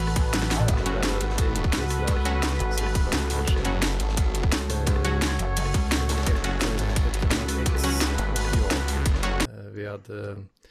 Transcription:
Already playing: wobble bass A1, ambient pad F#4 A4 B4
0.07 cross-stick
0.16 kick, closed hi-hat, ride
0.33 snare, closed hi-hat, high tom
0.42 cross-stick, snare
0.51 snare, open hi-hat, ride
0.60 cross-stick, mid tom
0.68 detuned saw bass F#1, ambient pad B4, kick, closed hi-hat, ride
0.77 cross-stick, snare
0.86 synth stab F#3 C#4 F#4, closed hi-hat, ride
1.03 snare, closed hi-hat, ride
1.21 detuned saw bass G#1, snare, closed hi-hat, ride
1.30 snare
1.38 kick, closed hi-hat, ride
1.55 closed hi-hat, ride
1.64 kick, ride
1.73 wobble bass C#2, snare, closed hi-hat, ride
1.82 cross-stick
1.90 cross-stick, open hi-hat, ride
2.07 kick, closed hi-hat, ride
2.17 cross-stick
2.25 synth stab F#3 C#4 F#4, closed hi-hat, ride
2.43 snare, closed hi-hat, ride
2.51 snare, ride
2.59 detuned saw bass G#1, closed hi-hat, ride
2.77 closed hi-hat, open hi-hat
2.86 cross-stick
2.95 kick, closed hi-hat, ride
3.12 detuned saw bass C#2, snare, closed hi-hat, ride
3.21 cross-stick, ride
3.30 open hi-hat, ride
3.39 cross-stick
3.47 detuned saw bass F#1, ambient pad C#5, kick, closed hi-hat, ride
3.56 cross-stick, snare
3.64 synth stab F#3 C#4 F#4, closed hi-hat, ride
3.82 snare, closed hi-hat, ride
4.00 detuned saw bass G#1, snare, closed hi-hat, ride
4.09 snare
4.17 kick, closed hi-hat, ride
4.35 closed hi-hat, ride
4.43 kick, ride
4.51 wobble bass C#2, snare, closed hi-hat, ride
4.61 cross-stick
4.70 cross-stick, open hi-hat, ride
4.86 kick, closed hi-hat, ride
4.96 cross-stick
5.04 synth stab F#3 C#4 F#4, closed hi-hat, ride
5.22 snare, closed hi-hat, ride
5.31 snare, ride
5.39 wobble bass F#1, closed hi-hat, ride
5.56 closed hi-hat, open hi-hat
5.66 cross-stick
5.74 wobble bass C#2, kick, closed hi-hat, ride
5.92 snare, closed hi-hat, ride
5.99 cross-stick, ride
6.09 snare, open hi-hat, ride
6.17 cross-stick, snare, ride
6.23 detuned saw bass F#1, ambient pad B4, kick, snare, closed hi-hat, ride
6.27 ride
6.35 cross-stick, snare
6.44 synth stab F#3 C#4 F#4, closed hi-hat, ride
6.61 snare, closed hi-hat, ride
6.78 detuned saw bass G#1, snare, closed hi-hat, ride
6.88 snare
6.96 kick, closed hi-hat, ride
7.14 closed hi-hat, ride
7.22 kick, ride
7.30 wobble bass C#2, snare, closed hi-hat, ride
7.40 cross-stick
7.48 cross-stick, open hi-hat, ride
7.66 kick, closed hi-hat, ride
7.75 cross-stick
7.84 synth stab F#3 C#4 F#4, closed hi-hat, ride
8.01 snare, closed hi-hat, ride
8.10 snare, ride
8.18 detuned saw bass G#1, closed hi-hat, ride
8.35 closed hi-hat, open hi-hat
8.45 cross-stick
8.53 kick, closed hi-hat, ride
8.70 detuned saw bass C#2, snare, closed hi-hat, ride
8.79 cross-stick, ride
8.88 open hi-hat, ride
8.97 cross-stick
9.05 detuned saw bass F#1, ambient pad C#5, kick, closed hi-hat, ride
9.14 cross-stick, snare
9.23 synth stab F#3 C#4 F#4, closed hi-hat, ride
9.40 snare, closed hi-hat, ride

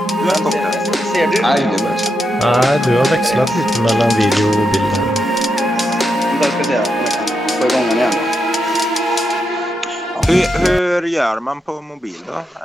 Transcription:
Already playing: ambient pad F3 C5 G#5, synth texture G#3 G#4, riser
0.09 ney A#5, closed hi-hat
0.30 closed hi-hat
0.35 closed hi-hat
0.37 closed hi-hat
0.46 ney A#5
0.51 ney G#5, closed hi-hat
0.73 closed hi-hat
0.85 ney C6, closed hi-hat
0.93 ney A#5, snare, closed hi-hat
1.15 closed hi-hat
1.36 closed hi-hat
1.57 closed hi-hat
1.77 ney G#5, closed hi-hat
1.99 closed hi-hat
2.03 closed hi-hat
2.06 closed hi-hat
2.19 ney F#5, closed hi-hat
2.41 closed hi-hat
2.54 closed hi-hat
2.62 ney G#5, snare, closed hi-hat
2.83 closed hi-hat
3.05 snare, closed hi-hat
3.26 closed hi-hat
3.46 ambient pad F3 A#3 C5, ney A#5, closed hi-hat
3.68 closed hi-hat
3.72 closed hi-hat
3.75 closed hi-hat
3.88 ney G#5, closed hi-hat
4.10 open hi-hat
4.23 closed hi-hat
4.31 ney A#5, snare, closed hi-hat
4.53 closed hi-hat
4.74 closed hi-hat
4.95 closed hi-hat
5.15 ney A#5, closed hi-hat
5.37 closed hi-hat
5.41 closed hi-hat
5.44 closed hi-hat
5.57 ney G#5, closed hi-hat
5.79 open hi-hat
5.92 closed hi-hat
6.00 ney A#5, snare, closed hi-hat
6.22 closed hi-hat
6.43 snare, closed hi-hat
6.64 closed hi-hat
6.84 ambient pad A#4, ney G#5, closed hi-hat
7.06 closed hi-hat
7.11 closed hi-hat
7.13 closed hi-hat
7.27 ney F#5, closed hi-hat
7.49 open hi-hat
7.61 closed hi-hat
7.69 ney G#5, snare, closed hi-hat
7.91 closed hi-hat
8.12 closed hi-hat
8.33 closed hi-hat
8.54 ney A#5, closed hi-hat
8.75 closed hi-hat
8.80 closed hi-hat
8.82 closed hi-hat
8.96 ney G#5, closed hi-hat
9.17 open hi-hat
9.30 closed hi-hat
9.38 swell
10.23 wobble bass F1, ney F5, kick, closed hi-hat, crash
10.36 muted conga, high conga
10.44 closed hi-hat
10.65 ney D#5, closed hi-hat

